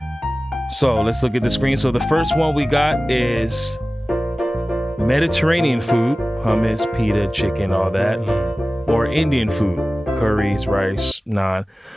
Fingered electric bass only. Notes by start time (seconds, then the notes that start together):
Already playing: D#2
0.23 C2
0.83 D#2
1.12 C2
1.42 G#1
1.58 G1
1.72 G#1
2.17 A#1
2.32 C2
2.62 G#1
2.91 A#1
3.36 C2
3.50 G1
3.80 G#1
4.10 A#1
4.54 A#1
4.99 D2
5.29 F2
5.58 A#2
6.18 G#1
6.47 A#1
6.93 A#1
7.38 D2
7.67 F2
7.97 A#2
8.27 A#1
8.57 C2
8.87 D2
9.17 E2
9.47 F2
9.77 D2
10.07 C2
10.52 A#1
10.96 C2